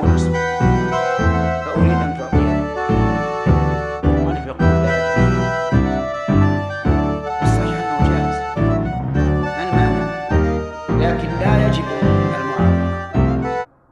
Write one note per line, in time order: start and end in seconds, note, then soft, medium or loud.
0.02 0.27 E2 medium
0.02 0.28 E2 medium
0.02 0.27 E3 medium
0.02 0.27 G3 medium
0.02 0.27 B3 medium
0.02 0.28 F#4 medium
0.02 1.16 B4 medium
0.02 0.18 G5 medium
0.33 1.16 F#5 medium
0.33 0.90 G5 medium
0.33 0.87 B5 medium
0.60 0.85 B1 medium
0.60 0.86 B1 medium
0.60 0.85 B2 medium
0.60 0.85 E3 medium
0.60 0.85 G3 medium
0.60 0.85 B3 medium
0.60 0.85 F#4 medium
0.91 2.02 C5 medium
0.91 1.60 E5 medium
0.91 1.31 G5 medium
1.18 1.43 E2 medium
1.18 1.44 E2 medium
1.18 1.43 E3 medium
1.18 1.43 A3 medium
1.18 1.43 C4 medium
1.18 1.43 A4 medium
1.34 1.60 F#5 medium
1.61 1.74 E5 medium
1.75 2.00 E2 medium
1.75 2.00 E3 medium
1.75 2.00 A3 medium
1.75 2.00 C4 medium
1.75 2.00 A4 medium
1.89 2.19 F#5 medium
2.18 2.32 G5 medium
2.32 2.57 D2 medium
2.32 2.57 D3 medium
2.32 2.57 F#3 medium
2.32 2.57 A3 medium
2.32 2.57 D4 medium
2.32 2.57 A4 medium
2.32 2.75 A4 medium
2.32 2.73 D5 medium
2.32 2.38 F#5 medium
2.46 2.59 E5 medium
2.74 3.99 F#4 medium
2.74 4.00 A4 medium
2.74 3.99 D5 medium
2.89 3.13 A1 medium
2.89 3.14 A1 medium
2.89 3.13 A2 medium
2.89 3.13 F#3 medium
2.89 3.13 A3 medium
2.89 3.13 D4 medium
2.89 3.13 A4 medium
3.46 3.70 D2 medium
3.46 3.71 D2 medium
3.46 3.70 D3 medium
3.46 3.70 E3 medium
3.46 3.70 B3 medium
3.46 3.70 D4 medium
3.46 3.70 G4 medium
4.03 4.27 D2 medium
4.03 4.28 D2 medium
4.03 4.27 D3 medium
4.03 4.27 E3 medium
4.03 4.27 B3 medium
4.03 4.27 D4 medium
4.03 4.27 G4 medium
4.03 4.18 D5 medium
4.16 4.23 E5 medium
4.31 4.44 F#5 medium
4.59 4.83 E2 medium
4.59 4.84 E2 medium
4.59 4.84 E3 medium
4.59 4.83 G3 medium
4.59 4.84 B3 medium
4.59 4.84 G4 medium
4.59 5.69 B4 medium
4.59 4.88 E5 medium
4.59 4.72 G5 medium
4.87 5.69 E5 medium
4.87 5.69 G5 medium
4.87 5.74 B5 medium
5.16 5.40 B1 medium
5.16 5.40 B2 medium
5.16 5.40 E3 medium
5.16 5.40 G3 medium
5.16 5.40 B3 medium
5.16 5.40 G4 medium
5.71 5.96 C2 medium
5.71 5.96 C3 medium
5.71 5.96 D3 medium
5.71 5.96 G3 medium
5.71 5.96 C4 medium
5.71 5.96 E4 medium
5.71 6.82 D5 medium
5.71 6.12 E5 medium
5.71 5.77 G5 medium
5.85 5.98 F#5 medium
6.13 6.43 E5 medium
6.28 6.52 G1 medium
6.28 6.53 G1 medium
6.28 6.52 G2 medium
6.28 6.52 D3 medium
6.28 6.52 G3 medium
6.28 6.53 C4 medium
6.28 6.52 E4 medium
6.41 6.68 A5 medium
6.70 6.84 G5 medium
6.83 7.09 D2 medium
6.83 7.09 D3 medium
6.83 7.09 F#3 medium
6.83 7.09 A3 medium
6.83 7.09 E4 medium
6.83 7.28 A4 medium
6.83 6.98 F#5 medium
6.98 7.28 D5 medium
7.26 8.54 A4 medium
7.26 8.53 F#5 medium
7.42 7.66 A1 medium
7.42 7.66 A2 medium
7.42 7.66 D3 medium
7.42 7.66 F#3 medium
7.42 7.66 A3 medium
7.42 7.66 E4 medium
7.99 8.24 D2 medium
7.99 8.24 D3 medium
7.99 8.24 F#3 medium
7.99 8.24 A3 medium
7.99 8.24 E4 medium
8.56 8.82 A1 medium
8.56 8.82 A2 medium
8.56 8.82 D3 medium
8.56 8.82 F#3 medium
8.56 8.82 A3 medium
8.56 8.82 E4 medium
8.56 8.72 D5 medium
8.69 8.76 E5 medium
8.85 9.14 C2 medium
8.85 8.98 F#5 medium
8.93 9.00 B1 soft
9.00 9.08 C2 medium
9.08 9.15 C#2 medium
9.14 9.40 D2 medium
9.14 9.40 D3 medium
9.14 9.40 F#3 medium
9.14 9.40 A3 medium
9.14 9.40 F#4 medium
9.14 9.44 D5 medium
9.14 9.27 G5 medium
9.43 10.28 D5 medium
9.43 10.28 F#5 medium
9.43 9.97 A5 medium
9.72 9.97 A1 medium
9.72 9.97 A2 medium
9.72 9.97 D3 medium
9.72 9.97 F#3 medium
9.72 9.97 A3 medium
9.72 9.97 F#4 medium
10.01 10.31 A5 medium
10.29 10.55 D#2 medium
10.29 10.55 D#3 medium
10.29 10.55 G3 medium
10.29 10.55 A#3 medium
10.29 10.55 G4 medium
10.29 11.42 A#4 medium
10.29 10.70 D#5 medium
10.29 10.36 G5 medium
10.43 10.57 F5 medium
10.72 10.99 D#5 medium
10.88 11.13 A#1 medium
10.88 11.13 A#2 medium
10.88 11.12 D#3 medium
10.88 11.12 G3 medium
10.88 11.13 A#3 medium
10.88 11.13 G4 medium
11.02 11.15 F5 medium
11.18 11.45 A#1 medium
11.24 11.31 A1 soft
11.29 11.39 A#1 medium
11.29 11.43 G5 medium
11.38 11.45 B1 medium
11.43 11.69 C2 medium
11.43 11.70 C2 medium
11.43 11.69 C3 medium
11.43 11.69 E3 medium
11.43 11.69 G3 medium
11.43 11.69 C4 medium
11.43 11.69 G4 medium
11.43 12.55 C5 medium
11.43 11.50 F#5 medium
11.58 11.71 E5 medium
11.86 13.12 G4 medium
11.86 13.10 D5 medium
12.01 12.26 G1 medium
12.01 12.26 G2 medium
12.01 12.26 E3 medium
12.01 12.26 G3 medium
12.01 12.26 C4 medium
12.01 12.26 G4 medium
12.58 12.82 F2 medium
12.58 12.83 F2 medium
12.58 12.82 F3 medium
12.58 12.82 A3 medium
12.58 12.83 C4 medium
12.58 12.83 G4 medium
13.13 13.39 C2 medium
13.13 13.39 C3 medium
13.13 13.38 F3 medium
13.13 13.39 A3 medium
13.13 13.39 C4 medium
13.13 13.39 G4 medium
13.13 13.29 E5 medium
13.27 13.34 F5 medium
13.42 13.65 A4 medium
13.42 13.65 B4 medium
13.42 13.65 F#5 medium